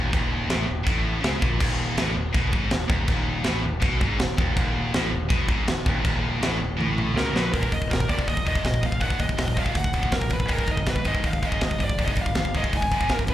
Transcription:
Already playing: D#1 D#2
0.12 D#1 D#2, kick, china
0.48 A1 A2, snare, china
0.65 D#1 D#2
0.84 A1 A2, kick, china
1.21 C#2 C#3, snare, china
1.40 A#1 A#2, kick
1.57 D#1 D#2, kick, china, crash
1.96 A1 A2, snare, china
2.14 D#1 D#2
2.33 B1 B2, kick, china
2.52 G#1 G#2, kick
2.70 D#1 D#2, snare, china
2.88 D#1 D#2, kick
3.08 D#1 D#2, kick, china
3.44 A1 A2, snare, china
3.63 D#1 D#2
3.80 B1 B2, kick, china
4.00 G#1 G#2, kick
4.18 D#1 D#2, snare, china
4.37 D#1 D#2, kick
4.56 D#1 D#2, kick, china
4.93 A1 A2, snare, china
5.11 D#1 D#2
5.29 B1 B2, kick, china
5.48 G#1 G#2, kick
5.67 D#1 D#2, snare, china
5.86 D#1 D#2, kick
6.03 D#1 D#2, kick, china
6.39 A1 A2, snare, china
6.57 D#1 D#2
6.77 A1 A2, high tom
6.98 mid tom
7.14 C#2 C#3 A#4, snare
7.33 A#1 A#2 B4, snare
7.52 D#1 D#2 A#2 D#3 A#4, kick, open hi-hat
7.63 kick
7.70 D#1 D#2 A#2 D#5, kick, open hi-hat
7.82 kick
7.90 F#1 D#2 A#2 A#4, kick, snare, open hi-hat
8.00 kick
8.09 D#1 D#2 A#2 D#3 D5, kick, open hi-hat
8.19 kick
8.27 D#1 D#2 A#2 D#5, kick, open hi-hat
8.37 kick
8.45 D#1 D#2 A#2 D#3 D#5, kick, open hi-hat
8.55 kick
8.63 D#1 D#2 A#2, kick, snare, open hi-hat
8.74 kick
8.82 D#1 D#2 A#2 F5, kick, open hi-hat
8.92 kick
9.00 D#1 D#2 A#2 D#3 F#5, kick, open hi-hat
9.10 kick
9.19 D#1 D#2 A#2 D#5, kick, open hi-hat
9.29 kick
9.37 D#1 D#2 A#2, kick, snare, open hi-hat
9.48 kick
9.56 D#2 A#2 D#3 F5, kick, open hi-hat
9.66 kick
9.74 D2 D#2 A#2 F#5, kick, open hi-hat
9.84 kick
9.93 D#1 D#2 A#2 D#3, kick, open hi-hat
10.03 kick
10.11 D#1 D#2 A#2 A#4, kick, snare, open hi-hat
10.22 kick
10.30 D#1 D#2 A#2 B4, kick, open hi-hat
10.40 kick
10.47 G#1 G#2 D#3 G#3, kick, open hi-hat
10.53 A#4
10.59 kick
10.67 G#1 G#2 D#3, kick, open hi-hat
10.71 D#5
10.77 kick
10.86 B1 G#2 D#3, kick, snare, open hi-hat
10.90 B4
10.96 kick
11.05 G#1 G#2 D#3 G#3 D#5, kick, open hi-hat
11.15 kick
11.24 G#1 G#2 D#3, kick, open hi-hat
11.28 F5
11.33 kick
11.42 G#1 G#2 D#3 G#3, kick, open hi-hat
11.47 D#5
11.52 kick
11.60 G#1 G#2 D#3, kick, snare, open hi-hat
11.71 kick
11.79 G#1 G#2 D#3, kick, open hi-hat
11.84 D5
11.90 kick
11.98 G#1 G#2 D#3 G#3, kick, open hi-hat
12.05 D#5, kick
12.15 G#1 G#2 D#3, kick, open hi-hat
12.22 F5
12.26 kick
12.35 G#1 G#2 D#3, kick, snare, open hi-hat
12.45 kick
12.55 G#2 D#3 G#3 D#5, kick, open hi-hat
12.64 kick
12.73 F#1 G#2 D#3 G#5, kick, open hi-hat
12.82 kick
12.91 G#1 G#2 D#3 G#3, kick, open hi-hat
13.01 kick
13.09 G#1 G#2 D#3 A#4, kick, snare, open hi-hat
13.19 kick
13.27 G#1 G#2 D#3 B4, kick, open hi-hat

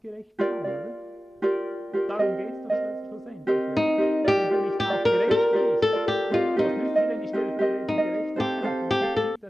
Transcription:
0.39 F4 G4 A#4 D5
0.64 F4 A#4 D5
1.42 F4 G4 A#4 D5
1.93 F4 G4 A#4 D5
2.19 C4 G4 A#4 D#5
2.70 C4 A#4 D#5
3.47 C4 G4 A#4 D#5
3.76 D#4
3.98 C4 G4 A#4 D#5
4.24 F4 G4 A#4 D5
4.50 F4 G4 A#4 D5
4.80 G4
4.90 F4 A#4 D5
5.05 A#4
5.27 F4 G4 A#4 D5
5.53 F4 G4 A#4 D5
5.82 A4
5.93 F4 A#4 D5
6.08 G4
6.30 C4 F4 G4 A#4 D#5
6.56 C4 D#4 G4 A#4 D#5
6.96 C4 A#4 D#5
7.33 C4 G4 A#4 D#5
7.59 C4 G4 A#4 D#5
7.89 D#4
7.98 C4 A#4 D#5
8.36 C4 G4 A4 C5 F5
8.62 C4 A4 C5 F5
8.91 G4
9.01 C4 A4 F5
9.16 A4

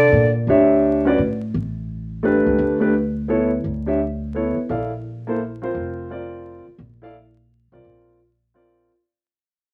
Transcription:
Already playing: C3 D3 D5
0.12 A#2
0.47 D2 D4 G4 C#5 E5
1.05 C#4 F#4 B4 D5
1.18 A2
1.54 A1
2.23 A3 D4 G4 B4
2.46 C#2
2.58 D2
2.80 A3 D4 G4 B4
3.28 B3 E4 A4 C#5
3.64 D2
3.86 D4 G4 C#5 E5
4.35 B3 E4 A4 C#5
4.57 muted upright bass stroke
4.69 A#1 E4 A4 D5 F5
5.27 A#3 E4 A4 C5
5.62 C4 F4 A#4 C5
5.75 F1
6.10 C4 F4 A#4 D5
6.67 muted upright bass stroke
6.79 A#1
7.02 E4 A4 D5 F5
7.72 B1 C4 F4 A#4 D5
7.85 A#1
8.54 C4 F4 A#4 D5

